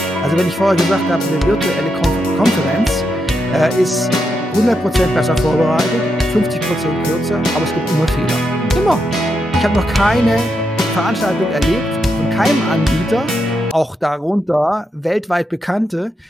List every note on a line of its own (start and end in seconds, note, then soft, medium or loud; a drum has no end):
0.00 0.54 F#2 loud
0.00 0.37 F#3 medium
0.00 3.24 F#3 medium
0.00 0.37 C#4 medium
0.00 0.37 E4 medium
0.00 0.35 A#4 medium
0.14 0.56 E4 soft
0.36 0.78 C#4 soft
0.36 0.79 E4 medium
0.36 0.78 A#4 medium
0.36 1.19 A#4 medium
0.36 closed hi-hat medium
0.57 1.16 F#2 medium
0.57 0.98 E4 soft
0.78 1.60 F#3 medium
0.78 1.62 C#4 medium
0.78 1.61 C#4 medium
0.78 1.61 E4 medium
0.78 1.62 A#4 medium
0.78 snare loud
0.78 closed hi-hat loud
0.78 tambourine medium
1.00 1.41 E4 soft
1.20 2.00 C#3 medium
1.20 2.04 A#4 medium
1.20 closed hi-hat medium
1.20 tambourine soft
1.41 1.82 E4 medium
1.41 kick medium
1.61 2.44 F#3 medium
1.61 2.45 C#4 loud
1.61 2.46 C#4 medium
1.61 2.45 E4 medium
1.61 2.46 A#4 medium
1.61 closed hi-hat medium
1.61 tambourine soft
1.83 2.25 E4 medium
2.04 2.83 F#2 loud
2.04 2.87 A#4 medium
2.04 2.43 A#5 medium
2.04 kick medium
2.04 closed hi-hat medium
2.04 tambourine soft
2.24 2.65 E4 medium
2.24 closed hi-hat soft
2.44 2.87 F#3 medium
2.44 2.87 C#4 medium
2.44 3.27 C#4 soft
2.44 2.87 E4 medium
2.44 2.85 A#4 medium
2.44 2.66 F#5 medium
2.44 snare loud
2.44 closed hi-hat medium
2.44 tambourine medium
2.67 3.07 E4 soft
2.67 2.86 E5 medium
2.86 3.26 F#2 medium
2.86 3.29 C#4 medium
2.86 3.29 E4 medium
2.86 3.28 A#4 medium
2.86 3.26 C#5 medium
2.86 kick medium
2.86 closed hi-hat medium
2.86 tambourine soft
3.08 3.28 E4 medium
3.28 4.12 B2 medium
3.28 3.87 B2 loud
3.28 4.12 F#3 medium
3.28 6.58 B3 medium
3.28 4.10 B3 medium
3.28 4.11 D4 medium
3.28 4.12 F#4 medium
3.28 4.13 C#5 medium
3.28 kick loud
3.28 closed hi-hat medium
3.28 tambourine soft
3.49 3.89 D5 soft
3.70 4.10 F#4 medium
3.70 closed hi-hat medium
3.70 tambourine soft
3.91 4.50 B2 loud
3.91 4.31 D5 medium
4.10 4.95 B3 medium
4.10 4.95 D4 medium
4.10 4.52 F#4 medium
4.10 4.95 F#4 medium
4.10 4.96 C#5 medium
4.10 snare loud
4.10 closed hi-hat medium
4.10 tambourine medium
4.32 4.71 D5 soft
4.53 4.92 F#2 medium
4.53 4.93 F#4 medium
4.53 closed hi-hat medium
4.53 tambourine soft
4.73 5.15 D5 soft
4.94 5.78 B2 medium
4.94 6.58 B2 loud
4.94 5.79 F#3 medium
4.94 5.78 B3 medium
4.94 5.78 D4 medium
4.94 5.36 F#4 medium
4.94 5.79 F#4 loud
4.94 5.80 C#5 loud
4.94 kick medium
4.94 closed hi-hat medium
4.94 tambourine soft
5.16 5.57 D5 medium
5.37 5.76 F#4 medium
5.37 kick medium
5.37 closed hi-hat medium
5.37 tambourine soft
5.58 5.98 D5 medium
5.78 6.20 B3 medium
5.78 6.20 D4 medium
5.78 6.18 F#4 medium
5.78 6.19 F#4 medium
5.78 6.18 C#5 medium
5.78 snare loud
5.78 closed hi-hat medium
5.78 tambourine medium
6.00 6.40 D5 medium
6.19 6.61 B3 soft
6.19 6.62 D4 medium
6.19 6.61 F#4 medium
6.19 6.62 F#4 medium
6.19 6.62 C#5 medium
6.19 kick medium
6.19 closed hi-hat medium
6.19 tambourine soft
6.41 6.62 D5 medium
6.61 7.45 E2 medium
6.61 7.21 E2 medium
6.61 7.45 B2 medium
6.61 9.91 E3 medium
6.61 7.43 E3 medium
6.61 7.44 G#3 medium
6.61 7.45 B3 medium
6.61 7.46 G#4 medium
6.61 closed hi-hat medium
6.61 tambourine soft
6.83 7.22 G#4 soft
7.03 7.86 B4 medium
7.03 closed hi-hat medium
7.24 7.83 E2 medium
7.24 7.64 G#4 soft
7.44 8.28 E3 medium
7.44 8.28 G#3 medium
7.44 8.27 B3 soft
7.44 8.28 B3 medium
7.44 8.29 G#4 medium
7.44 snare medium
7.44 closed hi-hat medium
7.44 tambourine medium
7.65 8.07 G#4 soft
7.87 8.70 B2 medium
7.87 8.70 B4 medium
7.87 snare soft
7.87 closed hi-hat medium
7.87 tambourine soft
8.08 8.49 G#4 soft
8.08 kick medium
8.28 9.12 E2 medium
8.28 9.12 B2 medium
8.28 9.11 E3 medium
8.28 9.11 G#3 medium
8.28 9.11 B3 medium
8.28 9.13 B3 medium
8.28 9.13 G#4 medium
8.28 closed hi-hat medium
8.28 tambourine soft
8.50 8.90 G#4 soft
8.70 9.50 E2 medium
8.70 9.53 B4 medium
8.70 kick medium
8.70 closed hi-hat medium
8.70 tambourine medium
8.91 9.31 G#4 medium
8.91 closed hi-hat soft
9.11 9.53 E3 medium
9.11 9.54 G#3 medium
9.11 9.93 B3 soft
9.11 9.53 B3 medium
9.11 9.52 G#4 medium
9.11 9.51 E5 medium
9.11 snare medium
9.11 tambourine medium
9.33 9.73 G#4 soft
9.53 9.93 E2 medium
9.53 9.94 E3 soft
9.53 9.95 G#3 medium
9.53 9.96 B3 medium
9.53 9.95 G#4 medium
9.53 9.95 B4 medium
9.53 9.93 G#5 medium
9.53 mid tom medium
9.53 tambourine soft
9.74 9.95 G#4 medium
9.74 floor tom medium
9.94 10.37 A2 medium
9.94 10.54 A2 medium
9.94 10.37 E3 medium
9.94 10.37 A3 medium
9.94 13.25 A3 medium
9.94 10.36 C#4 medium
9.94 10.35 E4 medium
9.94 kick medium
9.94 crash medium
10.16 10.56 C#5 soft
10.36 10.79 A3 soft
10.36 10.79 C#4 soft
10.36 10.78 E4 soft
10.36 10.76 E4 medium
10.36 closed hi-hat medium
10.36 tambourine soft
10.58 11.16 A2 medium
10.58 10.97 C#5 soft
10.78 11.62 E3 medium
10.78 11.62 A3 medium
10.78 11.63 C#4 medium
10.78 11.18 E4 medium
10.78 11.64 E4 medium
10.78 snare loud
10.78 closed hi-hat loud
10.78 tambourine medium
10.99 11.39 C#5 soft
11.20 11.59 E2 loud
11.20 11.61 E4 medium
11.20 closed hi-hat medium
11.20 tambourine soft
11.41 11.83 C#5 medium
11.62 12.45 A2 medium
11.62 13.25 A2 medium
11.62 12.44 E3 medium
11.62 12.44 A3 medium
11.62 12.46 C#4 medium
11.62 12.04 E4 medium
11.62 12.47 E4 medium
11.62 kick medium
11.62 closed hi-hat medium
11.62 tambourine soft
11.84 12.23 C#5 soft
12.03 12.45 E4 medium
12.03 kick medium
12.03 closed hi-hat medium
12.03 tambourine soft
12.25 12.65 C#5 medium
12.44 12.87 E3 medium
12.44 12.87 A3 medium
12.44 12.87 C#4 medium
12.44 12.86 E4 soft
12.44 12.85 E4 medium
12.44 snare loud
12.44 closed hi-hat medium
12.44 tambourine medium
12.67 13.06 C#5 soft
12.86 13.29 A3 soft
12.86 13.28 C#4 medium
12.86 13.28 E4 medium
12.86 kick medium
12.86 closed hi-hat medium
12.86 tambourine soft
13.08 13.28 C#5 medium
13.28 13.71 A#2 medium
13.28 13.71 F#3 medium
13.28 13.71 A#3 medium
13.28 13.71 C#4 medium
13.28 13.71 E4 medium
13.28 closed hi-hat medium
13.49 13.71 A#4 soft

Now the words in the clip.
Also wenn ich vorher gesagt habe, eine virtuelle Konfer Konferenz äh, ist 100% besser vorbereitet, 50% kürzer, aber es gibt immer Fehler. Immer. Ich habe noch keine Veranstaltung erlebt von keinem Anbieter, auch darunter weltweit bekannte,